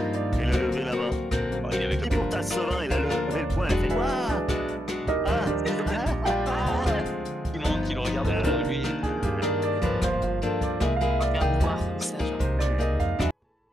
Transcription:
Already playing: upright bass G2, grand piano D#3 F3 A#3 D4 D5 D#5, nylon-string guitar G3 A#3 D#4 F4
0.13 grand piano D5, closed hi-hat
0.32 upright bass C2, kick, closed hi-hat
0.51 upright bass D2, nylon-string guitar D3 A#3 C4 F#4, grand piano F#3 A#3 C4, kick, cross-stick, closed hi-hat
0.71 upright bass D2, closed hi-hat
0.92 nylon-string guitar A#3 C4 F#4, closed hi-hat
1.12 kick, closed hi-hat
1.31 upright bass A#1, nylon-string guitar D3 A#3 C4 F#4, kick, cross-stick, closed hi-hat
1.51 grand piano F#3 A#3 C4, closed hi-hat
1.71 nylon-string guitar A#3 C4 F#4, cross-stick, closed hi-hat
1.91 upright bass D2, kick, closed hi-hat
2.10 upright bass G1, grand piano F3 A#3 D4, nylon-string guitar G3 D4 F4 A#4, kick, closed hi-hat
2.31 upright bass G1, closed hi-hat
2.50 nylon-string guitar D4 F4 A#4, cross-stick, closed hi-hat
2.71 kick, closed hi-hat
2.90 upright bass D2, nylon-string guitar D3 D4 F4 A#4, grand piano F5, kick, closed hi-hat
3.09 grand piano F3 A#3 D4, nylon-string guitar D4 F4 A#4, cross-stick, closed hi-hat
3.27 grand piano C#5, closed hi-hat
3.32 grand piano D5
3.50 upright bass G1, kick, closed hi-hat
3.69 upright bass E1, nylon-string guitar E3 G#3 D4 F#4, grand piano F#3 G#3 D4, kick, cross-stick, closed hi-hat
3.89 upright bass E1, grand piano E4 G#4 B4 E5, closed hi-hat
4.09 closed hi-hat
4.29 grand piano D4 G#4 B4 D5, kick, closed hi-hat
4.48 upright bass B1, nylon-string guitar B2 G#3 D4 F#4, kick, cross-stick, closed hi-hat
4.68 closed hi-hat
4.88 nylon-string guitar G#3 D4 F#4, cross-stick, closed hi-hat
5.07 upright bass E1, grand piano D#4 G4 A#4 D#5, kick, closed hi-hat
5.26 upright bass D#2, nylon-string guitar D#3 G3 D4 F4, grand piano F3 G3 D#4, kick, closed hi-hat
5.46 upright bass D#2, grand piano D4 G4 A#4 D5, closed hi-hat
5.66 nylon-string guitar G3 D4 F4, cross-stick, closed hi-hat
5.86 kick, closed hi-hat
6.06 upright bass A#1, nylon-string guitar A#2, kick, closed hi-hat
6.25 nylon-string guitar G3 D4 F4, grand piano G4 D5 F5 G5, cross-stick, closed hi-hat
6.46 closed hi-hat
6.66 upright bass D#2, grand piano C4 F4 G#4 C5, kick, closed hi-hat
6.86 upright bass D2, nylon-string guitar D3 G#3 C4 F4, grand piano F3 G#3 C4, kick, cross-stick, closed hi-hat
7.04 upright bass D2, closed hi-hat
7.25 closed hi-hat
7.45 kick, closed hi-hat
7.64 upright bass G1, nylon-string guitar G2 F3 B3 D#4, grand piano F3 B3 D#4, kick, cross-stick, closed hi-hat
7.85 closed hi-hat
8.04 nylon-string guitar F3 B3 D#4, cross-stick, closed hi-hat
8.24 upright bass G1, grand piano A4, kick, closed hi-hat
8.43 upright bass C2, nylon-string guitar C3 D#3 A#3 D4, grand piano D#3 A#3 D4 A#4, kick, closed hi-hat
8.63 upright bass C2, closed hi-hat
8.83 nylon-string guitar D#3 A#3 D4, cross-stick, closed hi-hat
9.03 grand piano G#4, kick, closed hi-hat
9.23 nylon-string guitar G2, upright bass G2, grand piano G4, kick, closed hi-hat
9.42 nylon-string guitar D#3 A#3 D4, grand piano A#4, cross-stick, closed hi-hat
9.62 grand piano D5, closed hi-hat
9.82 upright bass G#1, nylon-string guitar F3 A#3 D4, grand piano B4, kick, closed hi-hat
10.02 upright bass G1, nylon-string guitar G2, grand piano A#3 F4 C5, kick, cross-stick, closed hi-hat
10.22 upright bass G1, grand piano F4, closed hi-hat
10.42 nylon-string guitar F3 A#3 D4, grand piano A4, closed hi-hat
10.61 grand piano D5, kick, closed hi-hat
10.80 upright bass C2, nylon-string guitar C3 A#3 E4 G#4, grand piano G#3 A#3 E4 E5, kick, cross-stick, closed hi-hat
10.96 grand piano F5
11.01 nylon-string guitar A#3 E4 G#4, closed hi-hat
11.10 grand piano E5
11.21 grand piano D5, cross-stick, closed hi-hat
11.41 upright bass C2, nylon-string guitar A#3 D#4 G#4, grand piano G5, kick, closed hi-hat
11.60 upright bass F2, nylon-string guitar F3, grand piano G#3 A#3 D#4 G4, kick, closed hi-hat
11.64 grand piano G#5
11.80 upright bass F2, closed hi-hat
12.01 cross-stick, closed hi-hat
12.19 nylon-string guitar A#3 D#4 G#4, kick, closed hi-hat
12.39 upright bass C2, nylon-string guitar C3, grand piano C5, kick, closed hi-hat
12.59 grand piano D5, cross-stick, closed hi-hat
12.78 nylon-string guitar A#3 D#4 G#4, grand piano D#5, closed hi-hat
13.00 upright bass F2, grand piano F5, kick, closed hi-hat
13.19 upright bass E2, nylon-string guitar E3 D4 F#4 G#4, grand piano F#3 G#3 D4 E5, kick, cross-stick, closed hi-hat

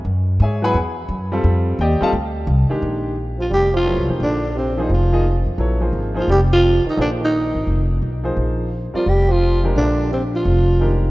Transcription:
0.05 upright bass F#2
0.40 upright bass G#2, grand piano G#4 C#5 E5 G#5
0.62 grand piano F#3 B3 E4 G#4 B4 F#5 G#5 B5
0.74 upright bass E2
1.09 upright bass F#2
1.32 grand piano G3 C4 F4 A4
1.44 upright bass F2
1.79 upright bass D#2, grand piano G4 D5 D#5 G5
2.01 grand piano G3 C4 F4 A4 D#5 F5 A5, muted upright bass stroke
2.13 upright bass D2
2.47 upright bass C2
2.69 grand piano D#3 G#3 D4 G4, muted upright bass stroke
2.82 upright bass A#1
3.38 trombone F3, tenor saxophone F4
3.50 upright bass F1, trombone G3
3.54 tenor saxophone G4
3.73 trombone F3, tenor saxophone F4
3.85 grand piano F#3 B3 E4 A4 C#5
3.97 upright bass C2
4.08 upright bass F2, grand piano F3 A#3 D#4 G#4 C5
4.20 upright bass A#1, trombone D3, tenor saxophone D4
4.54 trombone C3
4.58 tenor saxophone C4
4.76 trombone D#3, grand piano F3 A#3 D#4 G#4 C5
4.82 tenor saxophone D#4
4.89 upright bass F1, trombone F3
4.94 tenor saxophone F4
5.12 grand piano F3 A#3 D#4 G#4 D#5
5.46 upright bass F2
5.58 upright bass A#1, grand piano F#3 B3 E4 A4 C#5
5.81 grand piano F3 A#3 D#4 G#4 C5
5.93 upright bass G#1
6.14 grand piano F3 A#3 D#4 G#4 C5, trombone F3
6.20 tenor saxophone F4
6.28 upright bass F1, trombone G3, tenor saxophone G4
6.52 trombone F3, tenor saxophone F4
6.85 trombone D#3, muted upright bass stroke
6.90 tenor saxophone D#4
6.97 upright bass A#1, trombone D3, grand piano F3 A#3 D#4 G#4 C5
7.01 tenor saxophone D4
7.19 trombone D#3
7.24 tenor saxophone D#4
7.55 upright bass G#1
7.67 upright bass F1
8.02 upright bass B1
8.24 grand piano F3 A#3 D#4 G#4 C5
8.37 upright bass A#1
8.94 trombone F3, grand piano G3 C4 F4 A#4 D5, tenor saxophone F4, muted upright bass stroke
9.06 upright bass F1, trombone G3, tenor saxophone G4
9.29 trombone F3, tenor saxophone F4
9.63 grand piano F3 G#3 D4 G4 A#4
9.76 upright bass A#1, trombone D3, tenor saxophone D4
10.11 trombone C3, tenor saxophone C4
10.34 trombone F3, tenor saxophone F4
10.45 upright bass F1
10.80 grand piano D#3 G#3 D4 G4 A#4

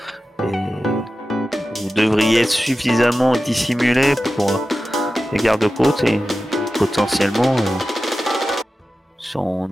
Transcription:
0.39 synth stab A2 C#4 E4 F#4 G4 B4
0.54 synth pluck F#5
0.85 synth stab A2 C#4 E4 F#4 G4 B4
1.30 synth stab A2 C#4 E4 F#4 G4 B4
1.53 wobble bass B1, synth pluck D5, snare, closed hi-hat, riser
1.75 open hi-hat
1.90 closed hi-hat
1.98 snare
2.13 closed hi-hat
2.21 wobble bass F#1, synth stab D4 E4 A4 C#5, open hi-hat
2.35 synth pluck B4, closed hi-hat
2.44 snare, closed hi-hat
2.66 open hi-hat
2.89 synth stab D4 E4 A4 C#5, snare
3.04 closed hi-hat
3.12 wobble bass F#1, open hi-hat
3.35 wobble bass G1, synth pluck D5, snare, closed hi-hat
3.57 open hi-hat
3.72 closed hi-hat
3.80 snare
3.94 closed hi-hat
4.03 wobble bass G2, synth stab D4 E4 A4 B4, open hi-hat
4.17 synth pluck B4, closed hi-hat
4.25 snare, closed hi-hat
4.40 open hi-hat
4.48 synth stab D4 E4 A4 B4, open hi-hat
4.71 snare
4.85 closed hi-hat
4.94 wobble bass E1, synth stab D4 F4 G#4 B4, open hi-hat
5.16 wobble bass E1, synth pluck E5, snare, closed hi-hat
5.39 snare, open hi-hat
5.53 closed hi-hat
5.62 snare
5.76 closed hi-hat
5.84 wobble bass E2, synth stab D4 F4 G#4 B4, snare, open hi-hat
5.99 synth pluck B4, closed hi-hat
6.07 snare, closed hi-hat
6.30 snare, open hi-hat
6.53 synth stab D4 F4 G#4 B4, snare
6.67 closed hi-hat
6.75 wobble bass B1, snare, open hi-hat
6.98 wobble bass A1, synth pluck G5, snare, closed hi-hat
7.13 snare
7.21 snare, open hi-hat
7.35 snare, closed hi-hat
7.44 snare
7.58 snare, closed hi-hat
7.66 wobble bass A2, synth stab C#4 F#4 G4 B4, snare, open hi-hat
7.81 synth pluck B5, snare, closed hi-hat
7.89 snare, closed hi-hat
7.96 snare
8.03 snare, open hi-hat
8.08 snare
8.12 snare, open hi-hat
8.19 snare
8.26 synth stab C#4 F#4 G4 E5, snare
8.30 snare
8.35 snare
8.42 snare
8.49 synth stab C#4 F#4 G4 B4, snare, closed hi-hat
8.53 snare
8.57 wobble bass C#2, snare, open hi-hat

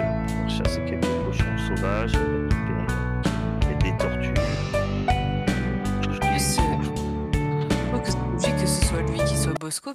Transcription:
Already playing: fingered electric bass A1, clean electric guitar A2 A3, upright piano E5
0.28 closed hi-hat
0.65 fingered electric bass E2, clean electric guitar E3 E4, upright piano C#5, kick, closed hi-hat
1.02 upright piano B4, snare, closed hi-hat
1.21 fingered electric bass A1, clean electric guitar A2
1.39 fingered electric bass A1, clean electric guitar A2 A3, kick, closed hi-hat
1.77 closed hi-hat
2.13 fingered electric bass D2, clean electric guitar D3 D4, upright piano A4, kick, closed hi-hat
2.50 fingered electric bass A1, clean electric guitar A2 A3, kick, closed hi-hat
2.87 fingered electric bass B1, clean electric guitar B2 B3, closed hi-hat
3.24 fingered electric bass A1, clean electric guitar A2 A3, snare, closed hi-hat
3.61 fingered electric bass D2, clean electric guitar D3 D4, kick, closed hi-hat
3.80 fingered electric bass A1, clean electric guitar A2 A3, kick
3.98 fingered electric bass B1, clean electric guitar B2 B3, upright piano C#5, closed hi-hat
4.35 fingered electric bass G1, clean electric guitar G2 D3 G3 B3 D4, upright piano D5, kick, crash
4.73 fingered electric bass G1, upright piano D5, closed hi-hat
5.08 fingered electric bass G1, clean electric guitar B4, upright piano F#5, kick, closed hi-hat
5.47 fingered electric bass B1, clean electric guitar G2 D3 G3 B3 D4 G4, snare, closed hi-hat
5.84 fingered electric bass G1, clean electric guitar B3, closed hi-hat
6.21 fingered electric bass C#2, clean electric guitar G4, upright piano G5, closed hi-hat
6.58 fingered electric bass D2, clean electric guitar D3 F#3 A3 D4, upright piano A5, kick, closed hi-hat
6.96 fingered electric bass D2, closed hi-hat
7.33 fingered electric bass D3, clean electric guitar A4, kick, closed hi-hat
7.70 fingered electric bass B1, clean electric guitar D3 F#3 A3 D4, snare, closed hi-hat
8.07 fingered electric bass B1, clean electric guitar F#3, closed hi-hat
8.44 fingered electric bass D2, clean electric guitar D4, upright piano C#5, closed hi-hat
8.82 fingered electric bass C#2, clean electric guitar C#3 E3 A3 E4 A4, kick, closed hi-hat
9.19 fingered electric bass C#2, upright piano D5, closed hi-hat

